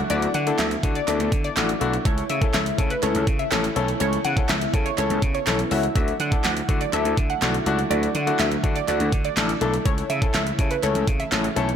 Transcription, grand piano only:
0.10 A3 D4 E4 F#4
0.47 A3 D4 E4 A4
0.83 A3 D4 E4 F#4
1.08 A3 D4 E4 A4
1.56 A3 D4 E4 F#4
1.81 A3 D4 E4 F#4
2.05 A3 C#4 E4 A4
2.41 A3 C#4 E4 A4
2.78 A3 C#4 E4 A4
3.02 A3 C#4 E4 A4
3.51 A3 C#4 E4 A4
3.76 A3 C#4 E4 A4
4.00 A3 C#4 E4 A4
4.37 A3 C#4 E4 A4
4.73 A3 C#4 E4 A4
4.98 A3 C#4 E4 A4
5.47 A3 C#4 E4 A4
5.71 A3 C#4 E4 F#4
5.95 A3 D4 E4 F#4
6.32 A3 D4 E4 A4
6.68 A3 D4 E4 F#4
6.93 A3 D4 E4 A4
7.42 A3 D4 E4 F#4
7.66 A3 D4 E4 F#4
7.90 A3 D4 E4 F#4
8.26 A3 D4 E4 F#4
8.63 A3 D4 E4 F#4
8.88 A3 D4 E4 F#4
9.37 A3 D4 E4 A4
9.61 A3 D4 E4 A4
9.85 A3 C#4 E4 A4
10.22 A3 C#4 E4 A4
10.59 A3 C#4 E4 A4
10.83 A3 C#4 E4 A4
11.31 A3 C#4 E4 A4
11.56 A3 C#4 E4 A4

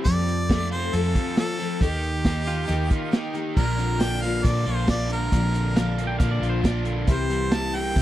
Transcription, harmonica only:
0.05 D5
0.72 C5
0.95 A4
1.39 A4
1.83 G4
3.57 A#4
4.01 G5
4.22 F5
4.44 D5
4.67 C5
4.90 D5
5.13 A#4
7.11 C5
7.54 A5
7.75 G5

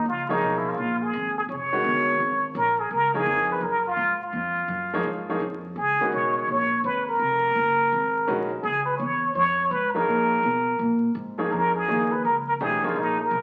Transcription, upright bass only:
0.05 C#2
0.41 B1
0.78 A#1
1.13 G#1
1.49 F1
1.84 G1
2.20 G#1
2.55 A#1
2.90 C#2
3.26 F2
3.61 F#2
3.97 G#2
4.33 F2
4.68 F#2
5.04 G#2
5.40 F2
5.76 C#2
5.99 muted upright bass stroke
6.12 B1
6.48 A#1
6.84 G#1
7.19 F1
7.55 F#1
7.92 G#1
8.28 A#1
8.63 C#2
8.99 E2
9.35 F2
9.71 G#2
10.07 A#2
10.43 B2
10.79 A#2
11.15 G#2
11.52 F2
11.89 D#2
12.25 C#2
12.60 B1
12.85 muted upright bass stroke
12.96 A#1
13.31 B1

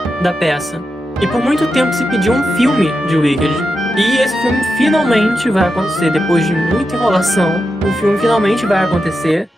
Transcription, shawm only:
0.05 D5
1.17 C5
1.30 D#5
1.35 D5
1.54 D#5
1.71 F5
2.09 G5
2.28 F5
2.65 D#5
2.84 D5
3.39 D#5
3.58 F5
3.76 G5
3.94 A5
4.32 A#5
4.50 A5
4.87 G5
5.05 F5
5.60 D5
5.80 D#5
5.98 F5
6.17 G5
6.54 A5
6.72 D5
6.90 D#5
7.09 D#5 F5
7.18 F5
7.28 G5
7.84 C5
8.02 D5
8.20 D#5
8.38 D5
8.66 F5
8.76 D#5
8.94 D5

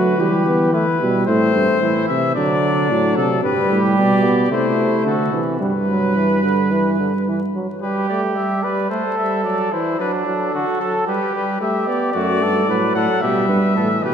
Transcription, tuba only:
Already playing: F#3
0.19 E3
1.02 B2
1.28 A2
1.55 G2
1.82 A2
2.10 C3
2.37 D3
2.91 A2
3.17 C3
3.44 G2
3.71 A2
3.98 B2
4.51 C3
5.06 D3
5.33 C3
5.61 G2
12.15 F#2
12.42 G2
12.68 A2
12.95 A2
13.23 B2
13.49 G2
13.77 A2
14.04 B2

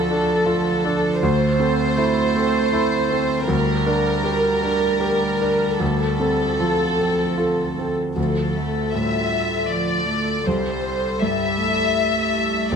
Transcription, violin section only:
Already playing: A4
1.22 C5
3.49 A#4
5.81 A4
8.17 A4
8.93 E5
9.69 D5
10.45 C5
11.21 E5
12.71 D5

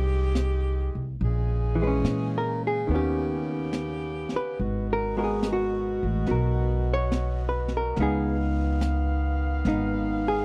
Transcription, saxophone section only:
Already playing: D#3 G#3 G4
1.23 C#3 G#3 G#4
2.87 B3 G4
4.61 B2 F#4
7.96 D#3 B3 F5

